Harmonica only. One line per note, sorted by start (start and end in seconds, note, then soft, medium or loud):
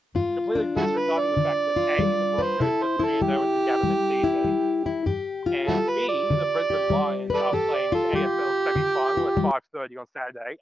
0.77 0.83 E4 medium
0.77 0.85 F#4 medium
0.77 0.99 A4 medium
0.98 1.20 B4 medium
1.19 2.44 D5 loud
2.42 2.64 C5 medium
2.62 2.84 A4 medium
2.83 3.05 C5 medium
3.04 3.24 A4 medium
3.22 5.02 G4 medium
5.68 5.77 E4 medium
5.68 5.77 F#4 medium
5.68 5.91 A4 medium
5.89 6.08 B4 medium
6.09 7.28 D5 loud
7.34 7.40 A4 medium
7.34 7.40 B4 medium
7.34 7.55 D5 medium
7.54 7.76 A4 medium
7.74 7.93 D5 medium
7.95 8.13 A4 medium
8.15 9.51 G4 loud